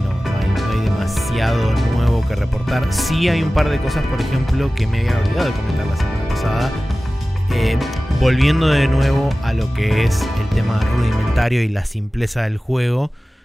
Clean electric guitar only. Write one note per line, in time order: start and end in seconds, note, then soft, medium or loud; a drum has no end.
0.11 muted clean electric guitar stroke soft
0.25 0.41 G3 medium
0.25 0.40 D4 medium
0.25 0.40 E4 medium
0.25 0.39 B4 medium
0.41 muted clean electric guitar stroke soft
0.55 0.74 G3 medium
0.55 0.74 D4 medium
0.55 0.75 E4 medium
0.55 0.75 B4 medium
0.86 muted clean electric guitar stroke soft
1.02 muted clean electric guitar stroke soft
1.17 1.35 G3 medium
1.17 1.36 D4 medium
1.17 1.36 E4 medium
1.17 1.36 B4 medium
1.46 1.62 G3 medium
1.46 1.62 D4 medium
1.46 1.61 E4 medium
1.46 1.61 B4 loud
1.62 1.75 D4 soft
1.62 1.75 E4 medium
1.62 1.76 B4 medium
1.76 muted clean electric guitar stroke soft
1.93 muted clean electric guitar stroke soft
2.07 muted clean electric guitar stroke soft
2.23 muted clean electric guitar stroke soft
2.53 muted clean electric guitar stroke soft
2.68 2.83 G3 medium
2.68 2.83 D4 medium
2.68 2.83 E4 medium
2.68 2.82 B4 medium
2.83 muted clean electric guitar stroke medium
2.98 3.16 G3 medium
2.98 3.17 D4 medium
2.98 3.17 E4 medium
2.98 3.17 B4 medium
3.28 muted clean electric guitar stroke soft
3.42 muted clean electric guitar stroke soft
3.57 3.76 A3 medium
3.57 3.77 D4 medium
3.57 3.77 F#4 medium
3.57 3.77 B4 loud
3.87 4.03 A3 medium
3.87 4.03 D4 medium
3.87 4.02 F#4 medium
3.87 4.01 B4 medium
4.03 4.17 D4 medium
4.03 4.17 F#4 medium
4.03 4.17 B4 medium
4.18 muted clean electric guitar stroke soft
4.33 muted clean electric guitar stroke soft
4.47 muted clean electric guitar stroke soft
4.63 muted clean electric guitar stroke soft
4.93 muted clean electric guitar stroke soft
5.08 5.24 A3 medium
5.08 5.23 D4 medium
5.08 5.23 F#4 medium
5.08 5.22 B4 medium
5.24 muted clean electric guitar stroke soft
5.39 5.58 A3 medium
5.39 5.58 D4 medium
5.39 5.58 F#4 medium
5.39 5.58 B4 medium
5.69 muted clean electric guitar stroke soft
5.85 muted clean electric guitar stroke soft
5.99 6.18 A3 medium
5.99 6.18 D4 medium
5.99 6.18 F#4 loud
5.99 6.18 B4 medium
6.30 6.46 A3 medium
6.30 6.45 D4 medium
6.30 6.45 F#4 medium
6.30 6.44 B4 medium
6.45 6.59 D4 soft
6.45 6.59 F#4 medium
6.45 6.59 B4 medium
6.60 muted clean electric guitar stroke soft
6.76 muted clean electric guitar stroke soft
6.90 muted clean electric guitar stroke soft
7.06 muted clean electric guitar stroke soft
7.36 muted clean electric guitar stroke soft
7.51 7.66 A3 medium
7.51 7.66 D4 medium
7.51 7.66 F#4 medium
7.51 7.65 B4 medium
7.66 muted clean electric guitar stroke soft
7.81 7.99 A3 medium
7.81 7.99 D4 medium
7.81 7.99 F#4 medium
7.81 8.00 B4 medium
8.11 muted clean electric guitar stroke soft
8.27 muted clean electric guitar stroke soft
8.41 8.59 G3 medium
8.41 8.59 D4 medium
8.41 8.60 E4 medium
8.41 8.60 B4 medium
8.71 8.86 G3 medium
8.71 8.86 D4 medium
8.71 8.86 E4 loud
8.71 8.85 B4 medium
8.86 9.00 D4 soft
8.86 9.00 E4 medium
8.86 9.01 B4 medium
9.01 muted clean electric guitar stroke soft
9.17 muted clean electric guitar stroke medium
9.31 muted clean electric guitar stroke soft
9.47 muted clean electric guitar stroke soft
9.77 muted clean electric guitar stroke soft
9.91 10.07 G3 medium
9.91 10.07 D4 medium
9.91 10.07 E4 medium
9.91 10.06 B4 medium
10.07 muted clean electric guitar stroke soft
10.21 10.40 G3 medium
10.21 10.40 D4 medium
10.21 10.40 E4 medium
10.21 10.40 B4 medium
10.51 muted clean electric guitar stroke soft
10.67 muted clean electric guitar stroke soft
10.81 11.00 G3 medium
10.81 11.00 D4 medium
10.81 11.00 E4 medium
10.81 11.01 B4 medium
11.11 11.27 G3 medium
11.11 11.27 D4 medium
11.11 11.26 E4 medium
11.11 11.25 B4 loud
11.27 11.41 D4 soft
11.27 11.41 E4 medium
11.27 11.41 B4 medium